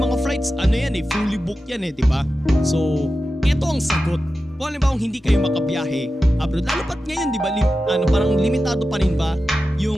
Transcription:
Already playing: C2 C3 C4 D#4 A#4 D5 F5
0.18 closed hi-hat
0.64 A#1, kick, closed hi-hat
1.10 finger snap, closed hi-hat
1.56 closed hi-hat
2.02 D2, kick, closed hi-hat
2.45 C4 D#4, kick, closed hi-hat
2.50 D#2 F4 G4
2.55 D#5
2.96 closed hi-hat
3.43 D2, kick, closed hi-hat
3.89 D#2, finger snap, closed hi-hat
4.35 closed hi-hat
4.82 A#1, kick, closed hi-hat
5.25 C3 C4, kick, closed hi-hat
5.29 C2 D#4 A#4
5.34 D5
5.75 closed hi-hat
6.22 A#1, kick, closed hi-hat
6.68 finger snap, closed hi-hat
7.14 G5 A#5, closed hi-hat
7.40 D#5 G5
7.61 C2 C5 D#5, kick, closed hi-hat
7.86 A4 C5
8.04 D3 C4, kick, closed hi-hat
8.09 D2 E4 A4
8.13 F4 D5
8.56 closed hi-hat
9.02 C2, kick, closed hi-hat
9.48 D2, finger snap, closed hi-hat

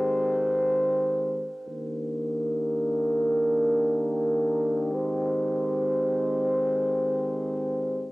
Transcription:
Already playing: D#3 G#3 C4 G4 C5
1.68 D#3 A#3 D4 G4 A#4
4.93 G#3 C4 C5

